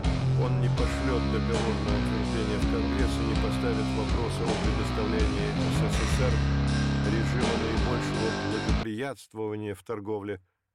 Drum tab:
CC |----------------|----------------|x-x-x-x-x-x-x-x-|
HH |o---o---o---o---|o---o---o---o---|----------------|
SD |---o----o-------|--------o-----o-|--------o-------|
FT |----------------|---------------o|----------------|
BD |o---o-----o---o-|o-o---o--o--o---|oo--------o----o|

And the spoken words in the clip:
он не пошлет договор на утверждение в Конгресс и не поставит вопроса о предоставлении СССР– режима наибольшего благоприятствования в торговле,